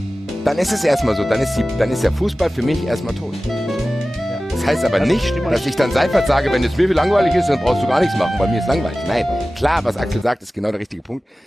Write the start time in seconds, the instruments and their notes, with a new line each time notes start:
Already playing: upright bass G2
0.28 upright bass F2, grand piano E3 A3 D4 G4 B4, hi-hat pedal, ride
0.52 ride
0.64 upright bass E2, soprano saxophone G5, ride
0.86 soprano saxophone F5, snare
0.98 upright bass D2, soprano saxophone E5, ride
1.20 grand piano E3 A3 D4 G4 B4
1.34 upright bass C2, hi-hat pedal, ride
1.56 grand piano E3 A3 D4 G4 B4, kick
1.69 upright bass B1, hi-hat pedal, ride
1.91 grand piano E3 A3 D4 G4 B4
2.04 upright bass D2, ride
2.39 upright bass E2, hi-hat pedal, ride
2.62 grand piano D3 G3 C4 F4 A4, ride
2.74 upright bass F2, ride
2.96 ride
3.09 upright bass G2, ride
3.32 snare
3.44 upright bass A2, grand piano F3 A#3 D#4 G#4 C5, ride
3.49 soprano saxophone E5
3.55 snare
3.67 grand piano E3 A3 D4 G4 B4, soprano saxophone C#5, snare
3.79 upright bass B2, hi-hat pedal, ride
3.84 soprano saxophone D5
4.01 ride
4.05 soprano saxophone D#5
4.14 upright bass G2, ride
4.19 soprano saxophone E5
4.40 soprano saxophone G4
4.50 upright bass E2, grand piano B2 E4 F4 A4 C5, hi-hat pedal, ride
4.54 soprano saxophone B4
4.71 ride
4.76 soprano saxophone E5
4.85 upright bass A1, soprano saxophone D5, ride
4.97 upright bass G1
5.10 upright bass E1, soprano saxophone B4
5.21 upright bass C2, grand piano G3 C4 F4 B4 D5, soprano saxophone C5, ride
5.44 soprano saxophone E4
5.56 upright bass D2, soprano saxophone G4, hi-hat pedal, ride
5.78 grand piano D3 G3 C4 F4 A4, soprano saxophone B4, snare, ride
5.91 upright bass E2, soprano saxophone C5, hi-hat pedal, ride
6.03 upright bass C2
6.13 upright bass A1, soprano saxophone E5, snare
6.26 upright bass C2, soprano saxophone D5, ride
6.38 snare
6.47 grand piano F3 B3 E4 A4 C5, soprano saxophone G4, snare
6.60 upright bass D2, hi-hat pedal, ride
6.95 upright bass E2, soprano saxophone G5, ride
7.18 grand piano D3 G3 C4 F4 C5, soprano saxophone F5
7.30 upright bass F2, ride
7.54 soprano saxophone D#5
7.65 upright bass G2, grand piano D3 G3 C4 F4 A4, soprano saxophone F5, ride
7.90 soprano saxophone G5
8.01 upright bass A2, snare, hi-hat pedal
8.13 snare
8.23 soprano saxophone G5, muted upright bass stroke, mid tom
8.36 upright bass A#1, soprano saxophone F5, kick, crash
8.69 upright bass D2, grand piano G#3 D4 D#4 G4 A#4, hi-hat pedal, ride
8.74 soprano saxophone D#5
8.94 soprano saxophone E5, ride
9.06 upright bass C2, snare, ride
9.10 soprano saxophone F5
9.28 grand piano G3 C4 F4 A#4 D5, muted upright bass stroke, kick
9.40 upright bass D#2, snare, ride
9.64 kick
9.76 upright bass G2, hi-hat pedal, ride
9.98 grand piano D3 G#3 G4 C5 D#5, kick, ride
10.11 upright bass G#2, ride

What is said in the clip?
Dann ist es erstmal so, dann ist die, dann ist der Fußball für mich erstmal tot. So. Ja. Das heißt aber Also ich nicht, stimme dass ich dann Seifert sage, wenn es mir viel langweilig ist, dann brauchst du gar nichts machen, bei mir ist langweilig. Nein, klar, was Axel sagt, ist genau der richtige Punkt.